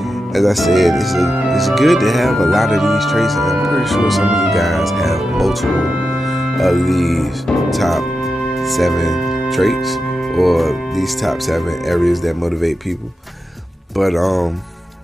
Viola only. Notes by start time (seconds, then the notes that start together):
0.58 E5
0.75 F5
0.86 G5
1.14 F5
1.41 E5
1.69 D5
1.95 C5
2.10 A4
2.23 B4
2.52 C5
2.67 E5
2.80 D5
3.35 B4
3.91 D5
4.19 F5
4.46 E5
4.75 D5
5.03 C5
5.19 A4
5.31 B4
5.47 D5
5.60 C5
7.49 C5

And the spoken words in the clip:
As I said, it's a it's good to have a lot of these traits, and I'm pretty sure some of you guys have multiple of these top seven traits or these top seven areas that motivate people. But um,